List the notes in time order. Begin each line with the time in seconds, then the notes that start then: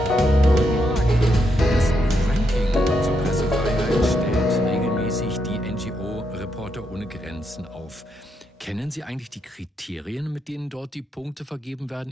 Already playing: B1
0.06 F#5, ride
0.10 F#4 B4 D#5
0.18 C#2, kick, hi-hat pedal, ride
0.23 D#4 A#4 B4 D#5
0.43 D#3 A#3 B3 F#4, ride
0.57 B1, kick, ride
0.95 A#1, hi-hat pedal
1.08 snare
1.21 snare
1.33 F#1, snare, hi-hat pedal
1.59 E3 B3 D#4 G#4, kick, crash
1.72 E1, kick
2.10 hi-hat pedal, ride
2.36 ride
2.48 B4, hi-hat pedal, ride
2.73 E3 A#3 C#4 F#4 C#5, ride
2.86 F#1, kick, ride
2.90 D#5
3.14 F#4
3.25 A#4, hi-hat pedal, mid tom
3.38 snare
3.51 C#5, snare
3.64 D#5, snare
3.77 snare
3.88 D#3 A#3 B3 F#4, muted upright bass stroke, snare
3.96 B2
4.01 B1 F#3 A#3 D#5, kick, snare
4.09 D#4
4.27 B2 F#3
4.33 B1 A#3 D#5, kick, crash
4.39 D#4 F#4
4.47 A#4
4.56 C#5
4.65 F#5
4.75 A#5
4.85 C#6
4.97 F#6